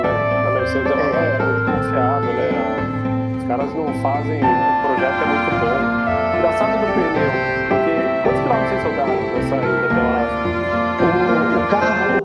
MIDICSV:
0, 0, Header, 1, 7, 480
1, 0, Start_track
1, 0, Tempo, 548446
1, 1468, Time_signature, 5, 2, 24, 8
1, 10672, End_track
2, 0, Start_track
2, 0, Title_t, "Clarinet"
2, 0, Program_c, 0, 71
2, 25, Note_on_c, 0, 74, 86
2, 514, Note_on_c, 0, 72, 81
2, 527, Note_off_c, 0, 74, 0
2, 750, Note_on_c, 0, 74, 80
2, 763, Note_off_c, 0, 72, 0
2, 979, Note_off_c, 0, 74, 0
2, 984, Note_on_c, 0, 72, 78
2, 1209, Note_off_c, 0, 72, 0
2, 1214, Note_on_c, 0, 70, 73
2, 1469, Note_on_c, 0, 69, 82
2, 1482, Note_off_c, 0, 70, 0
2, 2907, Note_off_c, 0, 69, 0
2, 3881, Note_on_c, 0, 81, 103
2, 4363, Note_on_c, 0, 79, 87
2, 4376, Note_off_c, 0, 81, 0
2, 4760, Note_off_c, 0, 79, 0
2, 4760, Note_on_c, 0, 79, 56
2, 4826, Note_on_c, 0, 77, 88
2, 4839, Note_off_c, 0, 79, 0
2, 5307, Note_on_c, 0, 76, 76
2, 5320, Note_off_c, 0, 77, 0
2, 6025, Note_on_c, 0, 74, 68
2, 6038, Note_off_c, 0, 76, 0
2, 6266, Note_off_c, 0, 74, 0
2, 6276, Note_on_c, 0, 72, 92
2, 6746, Note_on_c, 0, 76, 84
2, 6759, Note_off_c, 0, 72, 0
2, 7222, Note_on_c, 0, 74, 75
2, 7235, Note_off_c, 0, 76, 0
2, 7455, Note_off_c, 0, 74, 0
2, 7460, Note_on_c, 0, 72, 69
2, 7910, Note_off_c, 0, 72, 0
2, 8436, Note_on_c, 0, 70, 76
2, 8901, Note_on_c, 0, 74, 84
2, 8914, Note_off_c, 0, 70, 0
2, 9619, Note_on_c, 0, 72, 85
2, 9632, Note_off_c, 0, 74, 0
2, 9864, Note_off_c, 0, 72, 0
2, 9870, Note_on_c, 0, 70, 76
2, 10110, Note_on_c, 0, 74, 81
2, 10123, Note_off_c, 0, 70, 0
2, 10336, Note_off_c, 0, 74, 0
2, 10342, Note_on_c, 0, 72, 86
2, 10672, Note_off_c, 0, 72, 0
2, 10672, End_track
3, 0, Start_track
3, 0, Title_t, "Cello"
3, 0, Program_c, 1, 42
3, 0, Note_on_c, 1, 60, 77
3, 1911, Note_off_c, 1, 60, 0
3, 1959, Note_on_c, 1, 62, 71
3, 2436, Note_on_c, 1, 60, 80
3, 2450, Note_off_c, 1, 62, 0
3, 3396, Note_on_c, 1, 64, 77
3, 3409, Note_off_c, 1, 60, 0
3, 3866, Note_on_c, 1, 65, 93
3, 3879, Note_off_c, 1, 64, 0
3, 5306, Note_off_c, 1, 65, 0
3, 5313, Note_on_c, 1, 69, 92
3, 6257, Note_on_c, 1, 67, 99
3, 6270, Note_off_c, 1, 69, 0
3, 6736, Note_on_c, 1, 64, 85
3, 6749, Note_off_c, 1, 67, 0
3, 8660, Note_on_c, 1, 65, 88
3, 8673, Note_off_c, 1, 64, 0
3, 10672, Note_off_c, 1, 65, 0
3, 10672, End_track
4, 0, Start_track
4, 0, Title_t, "Nylon-string guitar"
4, 0, Program_c, 2, 24
4, 34, Note_on_c, 2, 69, 76
4, 179, Note_off_c, 2, 69, 0
4, 270, Note_on_c, 2, 60, 73
4, 562, Note_off_c, 2, 60, 0
4, 746, Note_on_c, 2, 69, 67
4, 893, Note_off_c, 2, 69, 0
4, 988, Note_on_c, 2, 60, 72
4, 1134, Note_off_c, 2, 60, 0
4, 1222, Note_on_c, 2, 69, 64
4, 1370, Note_off_c, 2, 69, 0
4, 1461, Note_on_c, 2, 60, 76
4, 1755, Note_off_c, 2, 60, 0
4, 1948, Note_on_c, 2, 69, 71
4, 2094, Note_off_c, 2, 69, 0
4, 2190, Note_on_c, 2, 60, 71
4, 2335, Note_off_c, 2, 60, 0
4, 2430, Note_on_c, 2, 69, 71
4, 2575, Note_off_c, 2, 69, 0
4, 2667, Note_on_c, 2, 60, 68
4, 2959, Note_off_c, 2, 60, 0
4, 3154, Note_on_c, 2, 69, 64
4, 3298, Note_off_c, 2, 69, 0
4, 3386, Note_on_c, 2, 60, 63
4, 3532, Note_off_c, 2, 60, 0
4, 3626, Note_on_c, 2, 69, 62
4, 3772, Note_off_c, 2, 69, 0
4, 3866, Note_on_c, 2, 60, 74
4, 4159, Note_off_c, 2, 60, 0
4, 4350, Note_on_c, 2, 65, 79
4, 4495, Note_off_c, 2, 65, 0
4, 4588, Note_on_c, 2, 58, 62
4, 4734, Note_off_c, 2, 58, 0
4, 4826, Note_on_c, 2, 65, 73
4, 4973, Note_off_c, 2, 65, 0
4, 5066, Note_on_c, 2, 58, 70
4, 5359, Note_off_c, 2, 58, 0
4, 5543, Note_on_c, 2, 65, 64
4, 5691, Note_off_c, 2, 65, 0
4, 5783, Note_on_c, 2, 60, 67
4, 5930, Note_off_c, 2, 60, 0
4, 6021, Note_on_c, 2, 67, 63
4, 6169, Note_off_c, 2, 67, 0
4, 6263, Note_on_c, 2, 60, 77
4, 6557, Note_off_c, 2, 60, 0
4, 6743, Note_on_c, 2, 67, 75
4, 6891, Note_off_c, 2, 67, 0
4, 6977, Note_on_c, 2, 60, 71
4, 7126, Note_off_c, 2, 60, 0
4, 7219, Note_on_c, 2, 67, 75
4, 7368, Note_off_c, 2, 67, 0
4, 7460, Note_on_c, 2, 60, 69
4, 7755, Note_off_c, 2, 60, 0
4, 7940, Note_on_c, 2, 67, 71
4, 8089, Note_off_c, 2, 67, 0
4, 8184, Note_on_c, 2, 60, 69
4, 8332, Note_off_c, 2, 60, 0
4, 8424, Note_on_c, 2, 69, 70
4, 8571, Note_off_c, 2, 69, 0
4, 8664, Note_on_c, 2, 58, 86
4, 8958, Note_off_c, 2, 58, 0
4, 9144, Note_on_c, 2, 65, 74
4, 9292, Note_off_c, 2, 65, 0
4, 9385, Note_on_c, 2, 58, 65
4, 9532, Note_off_c, 2, 58, 0
4, 9624, Note_on_c, 2, 65, 72
4, 9771, Note_off_c, 2, 65, 0
4, 9866, Note_on_c, 2, 58, 73
4, 10159, Note_off_c, 2, 58, 0
4, 10346, Note_on_c, 2, 65, 74
4, 10493, Note_off_c, 2, 65, 0
4, 10580, Note_on_c, 2, 60, 66
4, 10672, Note_off_c, 2, 60, 0
4, 10672, End_track
5, 0, Start_track
5, 0, Title_t, "Harmonium"
5, 0, Program_c, 3, 20
5, 3872, Note_on_c, 3, 62, 81
5, 3874, Note_on_c, 3, 48, 66
5, 3880, Note_on_c, 3, 58, 60
5, 6246, Note_off_c, 3, 62, 0
5, 6247, Note_on_c, 3, 57, 62
5, 6248, Note_on_c, 3, 64, 83
5, 6250, Note_off_c, 3, 58, 0
5, 8634, Note_off_c, 3, 57, 0
5, 8635, Note_off_c, 3, 64, 0
5, 8669, Note_on_c, 3, 58, 67
5, 8669, Note_on_c, 3, 62, 79
5, 10672, Note_off_c, 3, 48, 0
5, 10672, Note_off_c, 3, 58, 0
5, 10672, Note_off_c, 3, 62, 0
5, 10672, End_track
6, 0, Start_track
6, 0, Title_t, "Upright bass"
6, 0, Program_c, 4, 32
6, 35, Note_on_c, 4, 33, 88
6, 451, Note_off_c, 4, 33, 0
6, 513, Note_on_c, 4, 40, 85
6, 929, Note_off_c, 4, 40, 0
6, 999, Note_on_c, 4, 33, 90
6, 1412, Note_off_c, 4, 33, 0
6, 1474, Note_on_c, 4, 33, 89
6, 1889, Note_off_c, 4, 33, 0
6, 1960, Note_on_c, 4, 40, 76
6, 2373, Note_off_c, 4, 40, 0
6, 2437, Note_on_c, 4, 33, 91
6, 2851, Note_off_c, 4, 33, 0
6, 2922, Note_on_c, 4, 40, 91
6, 3334, Note_off_c, 4, 40, 0
6, 3394, Note_on_c, 4, 33, 85
6, 3809, Note_off_c, 4, 33, 0
6, 3879, Note_on_c, 4, 34, 101
6, 4292, Note_off_c, 4, 34, 0
6, 4354, Note_on_c, 4, 41, 84
6, 4769, Note_off_c, 4, 41, 0
6, 4838, Note_on_c, 4, 34, 88
6, 5252, Note_off_c, 4, 34, 0
6, 5311, Note_on_c, 4, 41, 89
6, 5728, Note_off_c, 4, 41, 0
6, 5787, Note_on_c, 4, 34, 84
6, 6206, Note_off_c, 4, 34, 0
6, 6267, Note_on_c, 4, 36, 99
6, 6686, Note_off_c, 4, 36, 0
6, 6752, Note_on_c, 4, 43, 75
6, 7169, Note_off_c, 4, 43, 0
6, 7233, Note_on_c, 4, 36, 88
6, 7649, Note_off_c, 4, 36, 0
6, 7713, Note_on_c, 4, 43, 96
6, 8130, Note_off_c, 4, 43, 0
6, 8191, Note_on_c, 4, 36, 97
6, 8608, Note_off_c, 4, 36, 0
6, 8670, Note_on_c, 4, 38, 103
6, 9088, Note_off_c, 4, 38, 0
6, 9144, Note_on_c, 4, 41, 84
6, 9565, Note_off_c, 4, 41, 0
6, 9630, Note_on_c, 4, 38, 88
6, 10048, Note_off_c, 4, 38, 0
6, 10109, Note_on_c, 4, 41, 89
6, 10527, Note_off_c, 4, 41, 0
6, 10592, Note_on_c, 4, 38, 91
6, 10672, Note_off_c, 4, 38, 0
6, 10672, End_track
7, 0, Start_track
7, 0, Title_t, "Frame drum"
7, 33, Note_on_c, 9, 64, 51
7, 120, Note_off_c, 9, 64, 0
7, 514, Note_on_c, 9, 64, 18
7, 601, Note_off_c, 9, 64, 0
7, 750, Note_on_c, 9, 64, 43
7, 837, Note_off_c, 9, 64, 0
7, 1475, Note_on_c, 9, 64, 49
7, 1563, Note_off_c, 9, 64, 0
7, 1712, Note_on_c, 9, 64, 18
7, 1799, Note_off_c, 9, 64, 0
7, 1953, Note_on_c, 9, 64, 18
7, 2041, Note_off_c, 9, 64, 0
7, 2193, Note_on_c, 9, 64, 18
7, 2280, Note_off_c, 9, 64, 0
7, 2430, Note_on_c, 9, 64, 54
7, 2518, Note_off_c, 9, 64, 0
7, 3152, Note_on_c, 9, 64, 47
7, 3240, Note_off_c, 9, 64, 0
7, 3396, Note_on_c, 9, 64, 18
7, 3483, Note_off_c, 9, 64, 0
7, 3866, Note_on_c, 9, 64, 53
7, 3953, Note_off_c, 9, 64, 0
7, 4830, Note_on_c, 9, 64, 61
7, 4918, Note_off_c, 9, 64, 0
7, 5307, Note_on_c, 9, 64, 21
7, 5394, Note_off_c, 9, 64, 0
7, 5545, Note_on_c, 9, 64, 46
7, 5633, Note_off_c, 9, 64, 0
7, 6264, Note_on_c, 9, 64, 60
7, 6351, Note_off_c, 9, 64, 0
7, 7227, Note_on_c, 9, 64, 60
7, 7315, Note_off_c, 9, 64, 0
7, 7707, Note_on_c, 9, 64, 19
7, 7794, Note_off_c, 9, 64, 0
7, 7949, Note_on_c, 9, 64, 47
7, 8037, Note_off_c, 9, 64, 0
7, 8664, Note_on_c, 9, 64, 53
7, 8751, Note_off_c, 9, 64, 0
7, 9635, Note_on_c, 9, 64, 57
7, 9722, Note_off_c, 9, 64, 0
7, 10103, Note_on_c, 9, 64, 19
7, 10190, Note_off_c, 9, 64, 0
7, 10349, Note_on_c, 9, 64, 50
7, 10436, Note_off_c, 9, 64, 0
7, 10672, End_track
0, 0, End_of_file